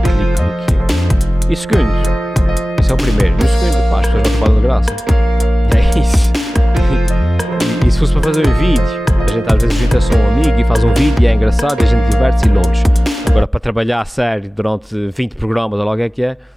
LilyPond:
<<
  \new Staff \with { instrumentName = "Grand piano" } { \time 4/4 \key f \phrygian \tempo 4 = 143 <f f' a' c''>8 r16 <f f' a' ees''>8 r8 <f f' a' c''>4~ <f f' a' c''>16 r4 | <f f' a' ees''>8 r16 <f f' a' c''>8 r16 <f f' a' c''>16 <f f' a' ees''>4 r8. <f f' a' c''>16 r16 | <bes bes' des'' f''>8 r16 <bes bes' des'' f''>8 r8 <bes bes' des'' f''>4~ <bes bes' des'' f''>16 r4 | <bes bes' des'' f''>8 r16 <bes bes' des'' f''>8 r16 <bes bes' des'' f''>16 <bes bes' des'' f''>4 r8. <bes bes' des'' f''>16 r16 |
<f f' a' c''>8 r16 <f f' a' ees''>8 r8 <f f' a' c''>4~ <f f' a' c''>16 r4 | <f f' a' ees''>8 r16 <f f' a' c''>8 r16 <f f' a' c''>16 <f f' a' ees''>4 r8. <f f' a' c''>16 r16 | <bes bes' des'' f''>8 r16 <bes bes' des'' f''>8 r8 <bes bes' des'' f''>4~ <bes bes' des'' f''>16 r4 | <bes bes' des'' f''>8 r16 <bes bes' des'' f''>8 r16 <bes bes' des'' f''>16 <bes bes' des'' f''>4 r8. <bes bes' des'' f''>16 r16 | }
  \new Staff \with { instrumentName = "808-style bass" } { \clef bass \time 4/4 \key f \phrygian f,,8. f,16 r8 f,,8 f,8 f,,4 r8 | f,,4 r8 f,,8 r8 f,,4 f,,8 | bes,,2~ bes,,8 bes,,4 r8 | bes,,4. bes,,4 bes,,8 r8 bes,,8 |
f,,4 f,8 r4 f,,4 r8 | f,,4 r8 f,,8 r8 f,,4 f,,8 | bes,,2~ bes,,8 bes,,4 r8 | bes,,4. bes,,4 bes,,8 r8 bes,,8 | }
  \new DrumStaff \with { instrumentName = "Drums" } \drummode { \time 4/4 <hh bd>8. hh16 r8 <hh bd>8 <hh sn>8 <hh bd>16 hh16 r16 hh8. | <hh bd>8. hh16 r8 <hh bd>8 hh8 bd16 hh16 sn8 <hh bd>8 | <cymc hh bd>8. hh16 r8 <hh ss>8 <hh sn>8 bd8 r8 <hh ss>16 hh16 | <hh bd>8. hh16 r8 <hh bd ss>8 hh8 <hh bd>16 hh16 sn8 <hh bd ss>8 |
<hh bd>8. hh16 r8 <hh ss>8 <hh sn>8 bd8 r8 <hh ss>16 hh16 | <hh bd>8. hh16 r8 <hh bd ss>8 hh8 <hh bd>16 hh16 sn8 <hh bd ss>8 | <hh bd>8. hh16 r8 <hh ss>8 <hh sn>8 bd8 r8 <hh ss>16 hh16 | <hh bd>8. hh16 r8 <hh bd ss>8 hh8 <hh bd>16 hh16 sn8 <hh bd ss>8 | }
>>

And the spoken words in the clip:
clique do que eu. E segundo, isso é o primeiro. E o segundo, pá, as pessoas não trabalham de graça. É isso. e, e, se fosse para fazer um vídeo, a gente às vezes junta-se a um amigo e faz um vídeo e é engraçado e a gente diverte-se e lolos. Agora, para trabalhar a sério durante 20 programas ou logo é que é,